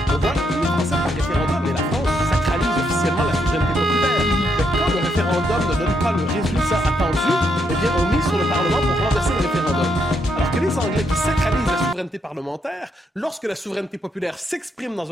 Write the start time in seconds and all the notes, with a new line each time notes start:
Already playing: G#3 C4 F4
0.07 F1 D#3 F4, kick, snare, closed hi-hat, low conga, shekere
0.22 D#3 G#3 C4 F4 G#4, kick, closed hi-hat, high conga
0.35 F3 A#3 D#4 A#4, kick, snare, closed hi-hat, shekere
0.49 muted clean electric guitar stroke, snare, closed hi-hat, high conga
0.62 F2 D#3 F3 A#3 D#4 F4, closed hi-hat, shekere
0.77 F3, muted clean electric guitar stroke, snare, closed hi-hat
0.91 F1 D#3 G#3 C4 F4, open hi-hat, high conga, shekere
1.06 D#3 F3 A#3 D#4 G#4, muted clean electric guitar stroke, snare, closed hi-hat
1.19 D#4, muted clean electric guitar stroke, kick, closed hi-hat, shekere
1.34 F1 D3 D#3 G#3 C4 F4, kick, closed hi-hat, low conga
1.48 F2, snare, closed hi-hat, high conga, shekere
1.63 C3 F3 A#3 D#4 G#4, snare
1.77 D3 D#3 G#3 C4 F4, closed hi-hat, shekere
1.91 F1, snare, closed hi-hat, high conga
2.05 D#3 D#4, muted clean electric guitar stroke, kick, open hi-hat, shekere
2.19 G#1 D#3 G#3 C4 F4, closed hi-hat
2.32 F1, kick, snare, closed hi-hat, low conga, shekere
2.47 D#3 G#3 C4 F4, kick, snare, high conga
2.60 F3 A#3 D#4 F4 G#4, muted clean electric guitar stroke, kick, snare, closed hi-hat, shekere
2.76 C3, muted clean electric guitar stroke, snare, closed hi-hat, high conga
2.89 F2 D#3 F3 A#3 D#4 G#4, closed hi-hat, shekere
3.03 snare, closed hi-hat
3.17 F1 D3 D#3 G#3 F4, muted clean electric guitar stroke, open hi-hat, high conga, shekere
3.32 F3 A#3 D#4 G#4, muted clean electric guitar stroke, snare, closed hi-hat, low conga
3.46 muted clean electric guitar stroke, kick, closed hi-hat, high conga, shekere
3.60 F1 D#3 G#3 C4 F4, kick, closed hi-hat, low conga
3.74 F2 G#4, muted clean electric guitar stroke, closed hi-hat, high conga, shekere
3.89 D3 F3 A#3 D#4 G#4, snare, closed hi-hat
4.02 D#3 G#3 C4 F4, snare, closed hi-hat, shekere
4.17 F1, muted clean electric guitar stroke, snare, closed hi-hat, high conga
4.30 C3, muted clean electric guitar stroke, kick, closed hi-hat, shekere
4.45 G#1 G#3 C4 F4
4.59 F1 D#3 F4, kick, snare, closed hi-hat, low conga, shekere
4.73 D#3 G#3 C4 F4 G#4, kick, closed hi-hat, high conga
4.87 F3 A#3 D#4 A#4, muted clean electric guitar stroke, kick, snare, closed hi-hat, shekere
5.02 muted clean electric guitar stroke, snare, closed hi-hat, high conga
5.15 F2 D#3 F3 A#3 D#4 F4 G#4, closed hi-hat, shekere
5.29 F3, muted clean electric guitar stroke, snare, closed hi-hat
5.43 F1 D#3 G#3 F4, muted clean electric guitar stroke, open hi-hat, high conga, shekere
5.58 D#3 F3 A#3 D#4 F4, muted clean electric guitar stroke, snare, closed hi-hat
5.72 D#4, muted clean electric guitar stroke, kick, closed hi-hat, high conga, shekere
5.86 F1 D3 D#3 G#3 F4, kick, snare, closed hi-hat, low conga
6.01 F2, muted clean electric guitar stroke, snare, closed hi-hat, high conga, shekere
6.14 C3 F3 A#3 D#4 A#4, snare
6.29 D3 D#3 G#3 C4 F4, closed hi-hat, shekere
6.43 F1, muted clean electric guitar stroke, snare, closed hi-hat, high conga
6.56 D#3 D#4, muted clean electric guitar stroke, kick, open hi-hat, shekere
6.71 G#1 D#3 G#3 C4 F4, snare, closed hi-hat
6.84 F1, kick, closed hi-hat, low conga, shekere
6.99 D#3 G#3 C4 F4, kick, high conga
7.13 F3 A#3 D#4 F4 G#4, muted clean electric guitar stroke, kick, snare, closed hi-hat, shekere
7.28 C3, muted clean electric guitar stroke, snare, closed hi-hat
7.41 F2 D#3 F3 A#3 D#4 G#4, snare, closed hi-hat, shekere
7.56 muted clean electric guitar stroke, snare, closed hi-hat
7.69 F1 D3 D#3 G#3 C4 F4, open hi-hat, high conga, shekere
7.73 F4
7.83 F3 A#3 D#4 G#4, muted clean electric guitar stroke, snare, closed hi-hat
7.97 muted clean electric guitar stroke, kick, closed hi-hat, high conga, shekere
8.12 F1 D#3 G#3 C4 F4, kick, closed hi-hat, low conga
8.26 F2 G#4, muted clean electric guitar stroke, closed hi-hat, high conga, shekere
8.31 G#4
8.41 D3 F3 A#3 D#4 G#4, snare, closed hi-hat
8.54 D#3 G#3 C4 F4, closed hi-hat, shekere
8.69 F1, muted clean electric guitar stroke, snare, closed hi-hat, high conga
8.83 C3, muted clean electric guitar stroke, kick, closed hi-hat, shekere
8.97 G#1 G#3 C4 F4
9.11 F1 D#3 F4, kick, snare, closed hi-hat, low conga, shekere
9.15 F4
9.25 D#3 G#3 C4 F4 G#4, kick, closed hi-hat, high conga
9.29 G#4
9.39 F3 A#3 D#4 G#4, muted clean electric guitar stroke, kick, snare, closed hi-hat, shekere
9.44 D#4
9.53 muted clean electric guitar stroke, snare, closed hi-hat, high conga
9.67 F2 D#3 F3 A#3 D#4 G#4, closed hi-hat, shekere
9.71 F4
9.81 F3, muted clean electric guitar stroke, snare, closed hi-hat
9.95 F1 D#3 G#3 C4 F4, muted clean electric guitar stroke, open hi-hat, high conga, shekere
10.00 F4
10.10 D#3 F3 A#3 D#4 F4, muted clean electric guitar stroke, snare, closed hi-hat
10.24 D#4, muted clean electric guitar stroke, kick, snare, closed hi-hat, shekere
10.39 F1 D3 D#3 G#3 C4 F4, kick, closed hi-hat, low conga
10.52 F2, snare, closed hi-hat, high conga, shekere
10.67 C3 F3 A#3 D#4 A#4, snare
10.80 D3 D#3 G#3 C4 F4, closed hi-hat, shekere
10.95 F1, muted clean electric guitar stroke, snare, closed hi-hat, high conga
11.09 D#3 D#4, muted clean electric guitar stroke, kick, open hi-hat, shekere
11.24 G#1 D#3 G#3 C4 F4, closed hi-hat
11.37 F1, kick, snare, closed hi-hat, low conga, shekere
11.52 D#3 G#3 C4 F4, kick, high conga
11.66 F3 A#3 D#4 F4 G#4, muted clean electric guitar stroke, kick, snare, closed hi-hat, shekere
11.80 C3, muted clean electric guitar stroke, snare, closed hi-hat, high conga